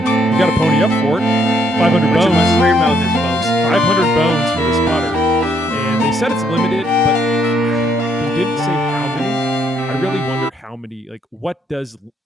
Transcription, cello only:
0.03 A2
0.60 A2
1.17 A2
1.73 A2
2.29 F2
2.86 F2
3.44 A#2
4.00 A#2
4.56 E2
5.13 E2
5.71 A2
6.28 A2
6.86 A#2
8.59 D3
9.17 C3

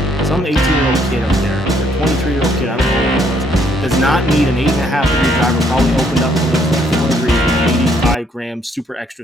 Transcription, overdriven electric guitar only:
Already playing: G2 D3
0.19 G2 D3
0.56 C3 G3 C4
0.93 C3 G3
1.30 C3 G3
1.67 C3 G3
2.03 C3 G3
2.42 C3 G3
2.79 C3 G3 C4
3.16 C3 G3
3.53 C3 G3
3.91 C3 G3
4.28 C3 G3
4.66 C3 G3
5.03 D#3 A#3 D#4
5.41 D#3 A#3
5.77 D#3 A#3
6.17 D#3 A#3
6.54 D#3 A#3
6.93 D#3 A#3
7.28 D#3 A#3 D#4
7.66 D#3 A#3
8.03 D#3 A#3

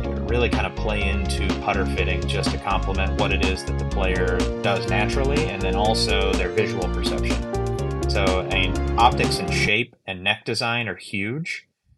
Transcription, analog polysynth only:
0.04 C#3 G#3 C#4 F4 C#5
0.77 C#3 G#3 C#4 F4 A#4
1.01 C#3 G#3 C#4 F4 F5
1.98 C#3 G#3 C#4 F4 C#5
2.71 C#3 G#3 C#4 F4 C#5
3.55 C#3 G#3 C#4 F4 C#5
3.92 A#2 A#3 D4 F4 D5
4.64 A#2 A#3 D4 F4 C5
4.88 A#2 A#3 D4 F4 G5
5.85 A#2 A#3 D4 F4 D5
6.58 A#2 A#3 D4 F4 D5
7.42 A#2 A#3 D4 F4 D5
7.79 C#3 G#3 C#4 F4 C#5
8.51 C#3 G#3 C#4 F4 A#4
8.75 C#3 G#3 C#4 F4 F5

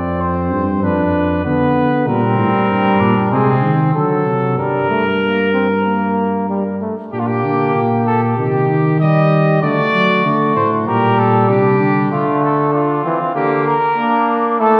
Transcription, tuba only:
Already playing: F2
0.52 G2
0.83 F2
1.45 D3
2.07 A#2
2.38 A2
2.70 G2
3.01 A#2
3.32 C3
3.63 D#3
3.94 D3
4.26 C3
4.58 G2
7.13 A#2
7.44 D3
7.75 A#2
8.38 C3
8.69 D#3
9.63 D3
9.94 F#3
10.25 D3
10.56 A2
10.87 A#2
11.49 C3
11.80 D3

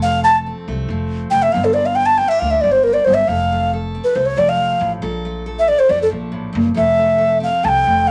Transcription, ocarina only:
0.02 F5
0.24 A5
1.30 G5
1.42 E5
1.52 F5
1.65 A4
1.74 D5
1.86 F5
1.95 G5
2.06 A5
2.18 G5
2.28 E5
2.39 F5
2.51 E5
2.61 D5
2.72 C5
2.84 A#4
2.94 D5
3.05 C5
3.14 E5
3.28 F5
4.04 B4
4.15 C5
4.26 C#5
4.38 D5
4.49 F5
5.59 E5
5.68 D5
5.79 C5
5.90 D5
6.02 A4
6.77 E5
7.43 F5
7.64 G5 A5
8.07 F5

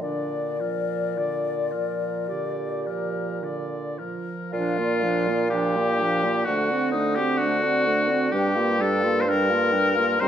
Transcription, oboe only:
0.03 D5
0.60 A#4
1.18 D5
1.71 A#4
2.29 D5
2.86 A#4
3.44 D5
3.98 A#4
4.53 F4
5.50 G4
6.45 F#4
6.91 D#4
7.15 G4
7.38 F#4
8.32 G4
8.81 A4
9.21 C5
9.29 A#4
10.20 C5

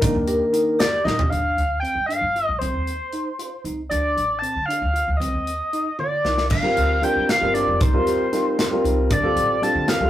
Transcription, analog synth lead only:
0.79 D5
1.04 D#5
1.30 F5
1.80 G5
2.06 F5
2.46 D#5
2.59 C5
3.89 D5
4.39 A5
4.66 F5
5.17 D#5
5.99 D5
6.51 F5
7.04 G5
7.30 F5
7.54 D5
7.82 C5
9.12 D5
9.63 A5
9.89 F5

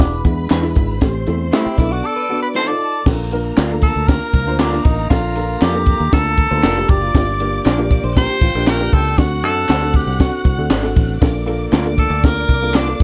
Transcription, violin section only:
0.00 B4 B5
1.02 C5 C6
1.78 D5 D6
2.55 A4 A5
3.06 A#3 A#5
7.14 D5 D6
8.16 G5 G6
9.18 F#5 F#6
11.22 D5 D6

